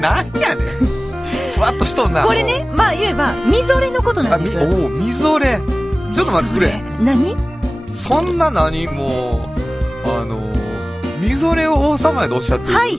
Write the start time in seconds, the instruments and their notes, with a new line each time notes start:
Already playing: tonewheel organ A#4 D5 F5 A#5
0.10 picked electric bass A#1, reed electric piano A#3 D4 G#4, horn section A#3 D4 F4 A#4, kick, closed hi-hat, tambourine
0.23 snare
0.33 reed electric piano A#3 D4 F4, horn section A#3 D4 F4 A#4, clean electric guitar F4 A#4 D5, tenor saxophone A#4, snare, closed hi-hat, tambourine
0.59 picked electric bass A#1, kick, closed hi-hat, tambourine
0.71 picked electric bass C#2
0.82 picked electric bass C2, reed electric piano C4 D#4 G4, tenor saxophone G4, tonewheel organ C5 D#5 G5 C6, kick, snare, crash, tambourine
1.06 picked electric bass D#2, horn section G3 C4 D#4 G4, closed hi-hat, tambourine
1.13 tenor saxophone F4
1.20 closed hi-hat
1.31 reed electric piano C4 D#4 G4, clean electric guitar G4 C5 D#5, snare, closed hi-hat, tambourine
1.56 picked electric bass D2, tenor saxophone G4, kick, closed hi-hat, tambourine
1.80 horn section A#3 D#4 G4 A#4, reed electric piano C4 D#4 G4, kick, snare, closed hi-hat, tambourine
1.84 tenor saxophone F4
1.93 closed hi-hat
2.04 picked electric bass C2, horn section C4 D#4 G4 C5, kick, closed hi-hat, tambourine
2.18 picked electric bass A#1
2.29 picked electric bass C2, reed electric piano C4 D#4 G4, clean electric guitar G4 C5 D#5, snare, closed hi-hat, tambourine
2.53 picked electric bass B1, closed hi-hat, tambourine
2.57 tenor saxophone D#4
2.76 picked electric bass A#1, reed electric piano A#3 D4 F4, horn section D4 F4 A#4 D5, tonewheel organ D5 F5 A#5 D6, kick, snare, closed hi-hat, tambourine
2.81 tenor saxophone F4
3.01 picked electric bass D2, closed hi-hat, tambourine
3.13 closed hi-hat
3.25 horn section A#3 D4 F4 A#4, reed electric piano A#3 D4 F4, clean electric guitar F4 A#4 D5, snare, closed hi-hat, tambourine
3.50 picked electric bass C2, kick, closed hi-hat, tambourine
3.63 picked electric bass A#1
3.74 reed electric piano A#3 D4 F4, kick, snare, closed hi-hat, tambourine
3.99 picked electric bass G#1, tenor saxophone G#4, kick, closed hi-hat, tambourine
4.11 picked electric bass G1, snare
4.23 picked electric bass D2, reed electric piano A#3 D4 F4, clean electric guitar F4 A#4 D5, tenor saxophone A#4, snare, closed hi-hat, tambourine
4.47 picked electric bass C#2, closed hi-hat, tambourine
4.70 picked electric bass C2, reed electric piano C4 D#4 G4, tonewheel organ D#5 G5 C6 D#6, kick, snare, closed hi-hat, tambourine
4.75 tenor saxophone G4
4.95 picked electric bass D#2, closed hi-hat, tambourine
5.01 tenor saxophone F4
5.07 closed hi-hat
5.19 reed electric piano C4 D#4 G4, clean electric guitar G4 C5 D#5, snare, closed hi-hat, tambourine
5.43 picked electric bass D2, tenor saxophone G4, kick, closed hi-hat, tambourine
5.57 picked electric bass C2
5.68 picked electric bass A#1, reed electric piano C4 D#4 G4, tenor saxophone G4, kick, snare, closed hi-hat, tambourine
5.79 closed hi-hat
5.92 picked electric bass G#1, tenor saxophone F4, kick, closed hi-hat, tambourine
6.04 snare
6.16 picked electric bass C2, reed electric piano C4 D#4 G4, tenor saxophone D#4, clean electric guitar G4 C5 D#5, snare, closed hi-hat, tambourine
6.40 picked electric bass B1, tenor saxophone D#4, closed hi-hat, tambourine
6.53 tenor saxophone D4
6.63 picked electric bass A#1, reed electric piano A#3 D4 F4, tonewheel organ D5 F5 A#5 D6, kick, snare, closed hi-hat, tambourine
6.89 picked electric bass D2, closed hi-hat, tambourine
7.02 closed hi-hat
7.13 picked electric bass F2, reed electric piano A#3 D4 F4, clean electric guitar F4 A#4 D5, snare, closed hi-hat, tambourine
7.38 picked electric bass A#2, kick, closed hi-hat, tambourine
7.62 reed electric piano A#3 D4 F4, kick, snare, closed hi-hat, tambourine
7.75 closed hi-hat
7.87 picked electric bass G#2, closed hi-hat, tambourine
7.99 picked electric bass G2, snare
8.11 picked electric bass D2, reed electric piano A#3 D4 F4, clean electric guitar F4 A#4 D5, snare, closed hi-hat, tambourine
8.35 picked electric bass C#2, closed hi-hat, tambourine
8.58 picked electric bass C2, reed electric piano C4 D#4 G4, tonewheel organ D#5 G5 C6 D#6, kick, snare, closed hi-hat, tambourine
8.84 picked electric bass F2, horn section G3 C4 D#4 G4, tenor saxophone D#4, closed hi-hat, tambourine
8.95 closed hi-hat
9.07 reed electric piano C4 D#4 G4, clean electric guitar G4 C5 D#5, snare, closed hi-hat, tambourine
9.31 picked electric bass D#2, kick, closed hi-hat, tambourine
9.45 picked electric bass D2
9.56 picked electric bass C2, horn section A#3 D#4 G4 A#4, reed electric piano C4 D#4 G4, tenor saxophone C5, kick, snare, closed hi-hat, tambourine
9.69 closed hi-hat
9.81 picked electric bass A#1, horn section C4 D#4 G4 C5, kick, closed hi-hat, tambourine
9.93 snare
10.05 picked electric bass C2, reed electric piano C4 D#4 G4, clean electric guitar G4 C5 D#5, tenor saxophone C5, snare, closed hi-hat, tambourine
10.29 picked electric bass B1, tenor saxophone A#4, closed hi-hat, tambourine
10.53 picked electric bass A#1, reed electric piano A#3 D4 F4, horn section D4 F4 A#4 D5, tonewheel organ D5 F5 A#5 D6, kick, snare, closed hi-hat, tambourine
10.78 picked electric bass F2, closed hi-hat, tambourine
10.91 closed hi-hat
11.02 horn section A#3 D4 F4 A#4, reed electric piano A#3 D4 F4, clean electric guitar F4 A#4 D5, snare, closed hi-hat, tambourine
11.27 picked electric bass D#2, kick, closed hi-hat, tambourine
11.40 picked electric bass D2
11.51 reed electric piano A#3 D4 G4, kick, snare, closed hi-hat, tambourine
11.75 picked electric bass C2, kick, closed hi-hat, tambourine
11.88 picked electric bass A#1
12.00 picked electric bass F2, reed electric piano A#3 D4 F4, clean electric guitar F4 A#4 D5, snare, closed hi-hat, tambourine
12.04 tenor saxophone A#4
12.24 picked electric bass A#2, closed hi-hat, tambourine
12.48 picked electric bass C2, reed electric piano C4 D#4 G4, tenor saxophone G4, tonewheel organ D#5 G5 C6 D#6, kick, snare, closed hi-hat, tambourine
12.72 picked electric bass D#2, closed hi-hat, tambourine
12.77 tenor saxophone F4